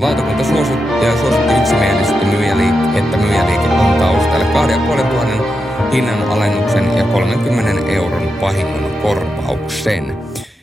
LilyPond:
<<
  \new Staff \with { instrumentName = "Violin section" } { \time 3/4 \key ees \major \tempo 4 = 72 r4 d''8 ees''16 g''16 f''8 g''8 | r4 f''8 g''8 aes''8 bes''8 | r4 bes'8 c''16 ees''16 d''4 | d''4 ees''4 r4 | }
  \new Staff \with { instrumentName = "Violin section" } { \time 3/4 \key ees \major f'4 bes'4 aes'4 | g'4 c''4 bes'4 | c''8 g'8 aes'4 g'8 f'8 | g'2~ g'8 r8 | }
  \new Staff \with { instrumentName = "Grand piano" } { \time 3/4 \key ees \major << { r4 <d' d''>8 <ees' ees''>16 <g' g''>16 <d'' f''>8 <g' g''>8 | r4 <f' f''>8 <g' g''>8 <aes' aes''>8 <bes' bes''>8 | r4 <bes ees' bes'>8 c'16 <ees' ees''>16 <d' bes' d''>4 | <d' bes' d''>4 <ees' ees''>4 r4 | } \\ { d,8 d8 <f' bes'>8 bes8 <f' bes'>8 d8 | ees,8 bes,8 <ees' bes'>8 bes8 <ees' bes'>8 bes,8 | c,8 <g' c''>8 aes,8 <aes' c''>8 bes,8 <f' bes'>8 | ees,8 bes,8 <g' bes'>8 bes8 <g' bes'>8 bes,8 | } >> }
  \new Staff \with { instrumentName = "Viola section" } { \time 3/4 \key ees \major << { g'4 f'4 f'4 | g'4 bes'4 aes'4 | g'8 g'8 aes'4 f'4 | g'2~ g'8. r16 | } \\ { bes8 c'8 d'4 bes4 | bes8 ees'2~ ees'8~ | ees'4 ees'4 d'8 c'8 | bes2~ bes8. r16 | } >> }
  \new Staff \with { instrumentName = "Cello section" } { \clef bass \time 3/4 \key ees \major d,2. | ees,2. | c4 aes,4 bes,4 | ees2~ ees8. r16 | }
  \new Staff \with { instrumentName = "Double bass section" } { \clef bass \time 3/4 \key ees \major d,2. | ees,2. | c,4 aes,,4 bes,,4 | ees,2~ ees,8. r16 | }
>>